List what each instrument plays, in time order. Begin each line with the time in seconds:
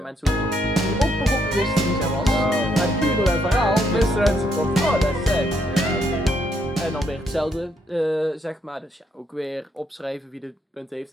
0.26 fingered electric bass G#1, grand piano G#3 C4 D#4 A#4, analog synth pad G#3 C4 A#4, clean electric guitar G#3, lead electric guitar G#4, kick, closed hi-hat
0.51 clean electric guitar D#4, lead electric guitar A#4, closed hi-hat
0.64 fingered electric bass G#1
0.76 fingered electric bass G#1, clean electric guitar A#4, snare, closed hi-hat
1.01 fingered electric bass G#1, clean electric guitar D#4, lead electric guitar D#5, kick, closed hi-hat
1.26 fingered electric bass G#1, clean electric guitar C4, lead electric guitar D5, kick, closed hi-hat
1.51 fingered electric bass G#1, clean electric guitar A#4, lead electric guitar C5, closed hi-hat
1.76 fingered electric bass G#1, clean electric guitar C4, snare, closed hi-hat
2.01 fingered electric bass G#1, clean electric guitar G#4, closed hi-hat
2.09 lead electric guitar A#4
2.14 clean electric guitar A#4
2.25 fingered electric bass G#1, grand piano G#3 C4 D#4 G5, clean electric guitar G#3, analog synth pad C5, lead electric guitar C5, kick, closed hi-hat
2.52 clean electric guitar D#4, lead electric guitar D#5, closed hi-hat
2.64 fingered electric bass G#1
2.76 fingered electric bass G#1, clean electric guitar A#4, snare, closed hi-hat
3.01 fingered electric bass G#1, clean electric guitar D#4, lead electric guitar C5, closed hi-hat
3.26 fingered electric bass G#1, clean electric guitar C4, lead electric guitar A#4, kick, closed hi-hat
3.51 fingered electric bass G#1, lead electric guitar G#4, clean electric guitar A#4, kick, closed hi-hat
3.76 fingered electric bass G#1, clean electric guitar C4, snare, closed hi-hat
4.01 fingered electric bass G#1, grand piano G#3 C4 D#4 F4, clean electric guitar A#4, kick, closed hi-hat
4.25 fingered electric bass F1, analog synth pad F3 C4 G4, grand piano G3 C4 F4 C5, clean electric guitar G3, kick, closed hi-hat
4.51 clean electric guitar C4, closed hi-hat
4.64 fingered electric bass F1
4.76 fingered electric bass F1, clean electric guitar F4, lead electric guitar C5, snare, closed hi-hat
5.01 fingered electric bass F1, clean electric guitar C4, kick, closed hi-hat
5.26 fingered electric bass F1, clean electric guitar G3, lead electric guitar D#5, kick, closed hi-hat
5.51 fingered electric bass F1, clean electric guitar F4, closed hi-hat
5.76 fingered electric bass F1, clean electric guitar G3, lead electric guitar F5, snare, closed hi-hat
6.01 fingered electric bass F1, clean electric guitar F4, closed hi-hat
6.25 fingered electric bass F1, grand piano G3 C4 F4 C5, clean electric guitar G3, lead electric guitar G5, kick, closed hi-hat
6.52 clean electric guitar C4, closed hi-hat
6.64 fingered electric bass F1
6.76 fingered electric bass F1, clean electric guitar F4, snare, closed hi-hat
7.01 fingered electric bass F1, clean electric guitar C4, kick, closed hi-hat
7.26 fingered electric bass F1, clean electric guitar G3, kick, closed hi-hat
7.51 fingered electric bass F1, clean electric guitar F4, kick, closed hi-hat
7.76 fingered electric bass F1, clean electric guitar G3, high tom
7.89 mid tom
8.01 fingered electric bass F1, clean electric guitar F4, mid tom
8.14 floor tom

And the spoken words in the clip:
mensen Whoopi Gold- die ook begot niet wisten wie zij was. oh, ja, maar puur door haar verhaal wisten van, oh, dat is zij. Ja, oké. En dan weer hetzelfde, eh, zeg maar. Dus ja, ook weer opschrijven wie de punt heeft.